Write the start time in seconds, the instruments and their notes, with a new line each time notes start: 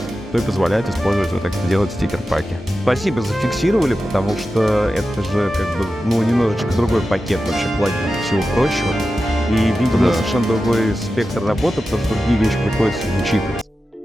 0.07 upright bass A#1, steel-string acoustic guitar A#2, trombone section C3 G#3 A#3 D4, ride
0.11 steel-string acoustic guitar G#3 C4 D4
0.37 upright bass C2, steel-string acoustic guitar A#2 G#3 C4 D4, grand piano G#3 A#3 C4 D4 F4, hi-hat pedal, ride
0.56 trumpet G#4, ride
0.65 upright bass D2, steel-string acoustic guitar A#2 G#3 C4, ride
0.69 steel-string acoustic guitar D4, trumpet A#4
0.84 grand piano G#3 A#3 C4 D4 F4
0.95 upright bass D#2, steel-string acoustic guitar A#2 G#3 C4 D4, hi-hat pedal, ride
0.99 trumpet D5
1.12 ride
1.24 upright bass F2, steel-string acoustic guitar A#2 G#3 C4 D4, ride
1.51 upright bass G2, steel-string acoustic guitar A#2 G#3 C4 D4, grand piano G#3 A#3 C4 D4 F4, hi-hat pedal, ride
1.71 ride
1.79 upright bass G#2, steel-string acoustic guitar A#2
1.84 steel-string acoustic guitar G#3 C4 D4
1.99 grand piano G#3 A#3 C4 D4 F4, kick
2.09 upright bass A#2, steel-string acoustic guitar A#2 G#3 C4 D4, hi-hat pedal, ride
2.27 snare, ride
2.37 upright bass F2, trombone section D#3 G3 A3 F4, steel-string acoustic guitar F3 A3, ride
2.42 steel-string acoustic guitar D#4 G4
2.67 upright bass G2, steel-string acoustic guitar F3 A3 D#4 G4, hi-hat pedal, ride
2.89 trumpet G#4
2.95 upright bass D#2, steel-string acoustic guitar F3 A3 D#4 G4, ride
3.01 trumpet A4
3.13 muted upright bass stroke
3.24 upright bass C2, steel-string acoustic guitar F3 A3 D#4 G4, hi-hat pedal, ride
3.30 trumpet C5
3.42 grand piano G3 A3 C4 D#4 F4, ride
3.53 upright bass A1, steel-string acoustic guitar F3 A3 D#4, ride
3.57 steel-string acoustic guitar G4
3.80 upright bass F1, steel-string acoustic guitar F3 A3 D#4 G4, hi-hat pedal, ride
3.99 grand piano G3 A3 C4 D#4 F4, ride
4.10 upright bass G1, steel-string acoustic guitar F3 A3 D#4, ride
4.14 steel-string acoustic guitar G4
4.28 grand piano G3 A3 C4 D#4 F4, snare
4.38 upright bass A1, steel-string acoustic guitar F3 A3 D#4, hi-hat pedal, ride
4.42 steel-string acoustic guitar G4
4.56 trumpet D5, ride
4.67 upright bass A#1, steel-string acoustic guitar A#2 G#3 C4, trombone section C3 G#3 A#3 D4, ride
4.71 steel-string acoustic guitar D4, trumpet C5
4.86 trumpet F4, kick
4.96 upright bass C2, steel-string acoustic guitar A#2 G#3 C4 D4, hi-hat pedal, ride
5.00 trumpet G#4
5.14 trumpet C5, ride
5.24 upright bass D2, steel-string acoustic guitar A#2 G#3 C4 D4, ride
5.29 trumpet D5
5.53 upright bass D#2, steel-string acoustic guitar A#2 G#3 C4 D4, hi-hat pedal, ride
5.72 trumpet A#4, ride
5.82 upright bass F2, trombone section D#3 G3 A3 F4, steel-string acoustic guitar F3 A3, ride
5.86 steel-string acoustic guitar D#4 G4, trumpet A4
6.04 trumpet C4
6.10 upright bass G2, steel-string acoustic guitar F3 A3 D#4, hi-hat pedal, ride
6.15 trumpet D#4, steel-string acoustic guitar G4
6.29 trumpet G4, ride
6.41 upright bass A2, steel-string acoustic guitar F3 A3 D#4 G4, mid tom
6.47 trumpet A4
6.59 grand piano G3 A3 C4 D#4 F4, mid tom
6.69 upright bass F2, steel-string acoustic guitar F3 A3 D#4 G4, snare, hi-hat pedal
6.88 grand piano G#3 A#3 C4 D4 F4, kick, crash
6.98 upright bass A#1, steel-string acoustic guitar A#2 G#3 C4 D4, trombone section C3 G#3 A#3 D4
7.27 upright bass D2, steel-string acoustic guitar A#2 G#3 C4 D4, trombone section F3 G#3 D4, hi-hat pedal, ride
7.31 trumpet section C4 F4 G#4 D5
7.45 trombone section G#3 D4 F4, snare, ride
7.50 trumpet section D4 G#4 C5 F5
7.56 upright bass C2, steel-string acoustic guitar A#2 G#3 C4 D4
7.74 trombone section D3 F3 G#3, kick
7.78 trumpet section F4 C5 D5 G#5
7.84 upright bass G#1, steel-string acoustic guitar A#2 G#3 C4 D4, hi-hat pedal, ride
8.03 trombone section D3 F3 A#3, grand piano G#3 A#3 C4 D4 F4, trumpet section G#4 D5 F5 A#5
8.12 upright bass A#1, steel-string acoustic guitar A#2 G#3 C4 D4, ride
8.34 trumpet section D#4 G#4 C5 G5, trombone section G4
8.41 upright bass F1, steel-string acoustic guitar A#2 G#3 C4 D4, trombone section D3 F3 G#3, hi-hat pedal, ride
8.46 trumpet section F4 C5 D5 G#5
8.60 trombone section G#3 D4 G4, trumpet section F4 C5 D5 G5
8.70 upright bass G#1, steel-string acoustic guitar A#2 G#3 C4 D4, ride
8.89 trombone section G#3 D4 F4, trumpet section D4 G#4 C5 F5
9.00 upright bass D#2, steel-string acoustic guitar A#2 G#3 C4 D4, snare, hi-hat pedal, ride
9.17 trombone section G#3 D4 F4, trumpet section D4 G#4 C5 F5, muted upright bass stroke, kick, crash
9.28 upright bass D2, steel-string acoustic guitar A#2 G#3 C4
9.32 steel-string acoustic guitar D4
9.46 trombone section F3 G#3 D4, trumpet section C4 F4
9.50 trumpet section G#4 D5
9.57 upright bass F2, steel-string acoustic guitar A#2 G#3 C4 D4, hi-hat pedal, ride
9.74 trombone section F3 G#3 C4, grand piano G#3 A#3 C4 D4 F4, ride
9.79 trumpet section G#3 D4 F4 C5
9.85 upright bass C2, steel-string acoustic guitar A#2 G#3 C4 D4, ride
9.96 upright bass A#1, snare
10.04 upright bass G#1, grand piano G#3 A#3 C4 D4 G#4, snare
10.14 upright bass D2, steel-string acoustic guitar A#2, hi-hat pedal, ride
10.18 steel-string acoustic guitar G#3 C4 D4
10.32 ride
10.42 upright bass F2, steel-string acoustic guitar A#2 G#3 C4, grand piano G#3 A#3 C4 D4 F4, ride
10.47 steel-string acoustic guitar D4
10.52 upright bass D2, snare
10.62 upright bass A#1, snare
10.71 upright bass G#2, steel-string acoustic guitar A#2 G#3 C4 D4, hi-hat pedal, ride
10.90 kick
11.00 upright bass G2, steel-string acoustic guitar A#2 G#3 C4 D4, ride
11.19 snare
11.29 upright bass F2, steel-string acoustic guitar A#2 G#3 C4 D4, hi-hat pedal, mid tom
11.47 mid tom
11.56 upright bass D#2, trombone section C#3 F3 G3 D#4, steel-string acoustic guitar D#3 G3 C#4 F4, kick, crash
11.75 muted upright bass stroke
11.86 upright bass C2, steel-string acoustic guitar D#3 G3 C#4 F4, trombone section G3 A#3 C#4, hi-hat pedal, ride
11.90 trumpet section A#3 F4 G4 C#5
12.04 trombone section A#3 C#4 F4, trumpet section C#4 G4 A#4 F5, kick, crash
12.15 upright bass C#2, steel-string acoustic guitar D#3 G3 C#4 F4
12.34 trombone section A#2 C#3 G#3, trumpet section F4 A#4 C#5 G#5
12.42 upright bass C2, steel-string acoustic guitar D#3 G3 C#4 F4, grand piano G3 A#3 C#4 D#4, hi-hat pedal, ride
12.47 grand piano F4
12.62 trombone section C#3 G3 A#3
12.66 trumpet section G4 C#5 F5 A#5
12.72 upright bass A#1, steel-string acoustic guitar D#3 G3 C#4 F4, ride
12.91 trombone section A#3 C#4 G4, muted upright bass stroke
12.95 trumpet section F4 A#4 C#5 G5
13.01 upright bass F#1, steel-string acoustic guitar D#3 G3 C#4 F4, trombone section G#3, hi-hat pedal, ride
13.06 trumpet section F4 A#4 C#5 G#5
13.19 grand piano G3 A#3 C#4 D#4 F4, trombone section A#3, trumpet section F4 A#4 C#5 G5, ride
13.23 trombone section C#4 G4
13.30 upright bass G1, steel-string acoustic guitar D#3 G3 C#4, ride
13.34 steel-string acoustic guitar F4
13.51 trombone section A#3 C#4 F4, trumpet section C#4 G4 A#4 F5
13.58 upright bass G#1